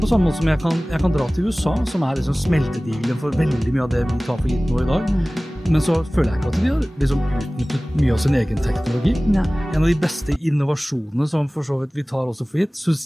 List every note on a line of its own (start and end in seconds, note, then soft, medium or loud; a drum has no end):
0.00 0.10 D#1 medium
0.00 2.12 E3 medium
0.00 2.12 G3 medium
0.00 2.12 D4 medium
0.00 2.13 F#4 medium
0.00 closed hi-hat soft
0.12 0.28 E1 loud
0.12 0.40 G3 medium
0.12 0.40 D4 medium
0.12 0.40 F#4 medium
0.12 kick loud
0.12 closed hi-hat medium
0.41 0.57 G1 loud
0.41 closed hi-hat medium
0.60 closed hi-hat medium
0.70 snare loud
0.70 closed hi-hat medium
0.89 0.93 A1 soft
0.99 1.15 A1 medium
0.99 1.22 G3 medium
0.99 1.22 D4 medium
0.99 1.22 F#4 medium
0.99 kick loud
0.99 closed hi-hat medium
1.18 snare medium
1.18 closed hi-hat medium
1.29 kick loud
1.29 closed hi-hat medium
1.47 1.52 B1 soft
1.58 1.82 B1 medium
1.58 1.80 G3 medium
1.58 1.80 D4 medium
1.58 1.80 F#4 medium
1.58 kick medium
1.58 closed hi-hat medium
1.76 kick medium
1.76 closed hi-hat medium
1.87 snare loud
1.87 closed hi-hat medium
2.16 2.31 B1 medium
2.16 closed hi-hat medium
2.35 2.43 F#1 loud
2.35 closed hi-hat medium
2.44 2.69 G1 loud
2.44 4.45 D3 medium
2.44 4.45 G3 medium
2.44 2.73 G3 medium
2.44 2.73 B3 medium
2.44 4.45 B3 medium
2.44 2.73 F#4 loud
2.44 4.46 F#4 medium
2.44 kick loud
2.44 closed hi-hat medium
2.74 closed hi-hat medium
2.93 2.97 D2 soft
2.93 closed hi-hat medium
3.04 snare loud
3.04 closed hi-hat medium
3.22 3.26 D2 soft
3.32 3.56 D2 loud
3.32 3.55 G3 medium
3.32 3.55 B3 medium
3.32 3.55 F#4 medium
3.32 kick medium
3.32 closed hi-hat medium
3.51 snare medium
3.51 closed hi-hat medium
3.62 kick loud
3.62 closed hi-hat medium
3.80 3.85 G1 soft
3.91 4.06 G1 medium
3.91 4.13 G3 medium
3.91 4.13 B3 medium
3.91 4.13 F#4 medium
3.91 kick medium
3.91 closed hi-hat medium
4.09 kick medium
4.09 closed hi-hat medium
4.20 snare loud
4.20 closed hi-hat medium
4.39 4.47 G1 medium
4.39 kick medium
4.48 4.64 E1 medium
4.48 6.78 E3 medium
4.48 6.78 G3 medium
4.48 6.79 D4 medium
4.48 6.79 F#4 medium
4.48 closed hi-hat medium
4.68 4.76 D#1 medium
4.68 closed hi-hat soft
4.78 4.94 E1 loud
4.78 5.06 G3 medium
4.78 5.06 D4 medium
4.78 5.06 F#4 loud
4.78 kick loud
4.78 closed hi-hat medium
5.08 5.23 G1 loud
5.08 closed hi-hat medium
5.26 snare medium
5.26 closed hi-hat medium
5.37 snare loud
5.37 closed hi-hat medium
5.55 5.59 A1 soft
5.65 5.81 A1 medium
5.65 5.88 G3 medium
5.65 5.88 D4 medium
5.65 5.88 F#4 medium
5.65 kick medium
5.65 closed hi-hat medium
5.84 snare medium
5.84 closed hi-hat medium
5.95 kick loud
5.95 closed hi-hat medium
6.13 6.22 B1 medium
6.24 6.39 B1 medium
6.24 6.46 G3 medium
6.24 6.46 D4 medium
6.24 6.46 F#4 medium
6.24 kick medium
6.24 closed hi-hat medium
6.42 6.51 D2 medium
6.42 kick medium
6.42 closed hi-hat soft
6.53 6.68 E2 loud
6.53 snare loud
6.53 closed hi-hat medium
6.72 6.80 A1 medium
6.82 closed hi-hat medium
7.01 7.09 F#1 medium
7.01 closed hi-hat soft
7.10 7.35 G1 loud
7.10 9.11 D3 medium
7.10 9.11 G3 medium
7.10 7.39 G3 medium
7.10 7.39 B3 medium
7.10 8.26 B3 medium
7.10 7.39 F#4 loud
7.10 8.26 F#4 medium
7.10 closed hi-hat medium
7.41 closed hi-hat medium
7.59 7.63 D2 soft
7.59 closed hi-hat medium
7.70 snare loud
7.70 closed hi-hat medium
7.88 7.93 D2 soft
7.99 8.23 D2 medium
7.99 8.21 G3 medium
7.99 8.21 B3 medium
7.99 8.21 F#4 medium
7.99 kick loud
7.99 closed hi-hat medium
8.17 snare medium
8.17 closed hi-hat medium
8.28 8.56 B4 medium
8.28 8.56 G5 medium
8.28 kick loud
8.28 closed hi-hat medium
8.47 8.51 G1 soft
8.57 8.72 G1 medium
8.57 8.79 G3 medium
8.57 8.79 B3 medium
8.57 8.79 F#4 medium
8.57 8.75 G4 medium
8.57 8.75 E5 medium
8.57 kick medium
8.57 closed hi-hat medium
8.76 8.86 F#4 medium
8.76 8.86 D5 medium
8.76 kick medium
8.76 closed hi-hat medium
8.86 9.04 D4 medium
8.86 9.04 B4 medium
8.86 snare loud
8.86 closed hi-hat medium
9.05 9.13 G1 medium
9.05 9.33 B3 soft
9.05 9.32 G4 medium
9.05 kick medium
9.14 9.31 E1 medium
9.14 10.36 E3 medium
9.14 10.36 G3 medium
9.14 10.36 D4 medium
9.14 10.36 F#4 medium
9.14 closed hi-hat medium
9.34 9.43 D#1 medium
9.34 closed hi-hat soft
9.44 9.60 E1 loud
9.44 9.72 G3 medium
9.44 9.72 D4 medium
9.44 9.72 F#4 loud
9.44 kick loud
9.44 closed hi-hat medium
9.74 9.89 G1 loud
9.74 closed hi-hat medium
9.92 closed hi-hat medium
10.03 snare loud
10.03 closed hi-hat medium
10.21 10.26 A1 soft
10.32 10.36 A1 medium
10.32 10.36 G3 medium
10.32 10.36 D4 medium
10.32 10.36 F#4 medium
10.32 10.36 E5 medium
10.32 kick medium
10.32 closed hi-hat medium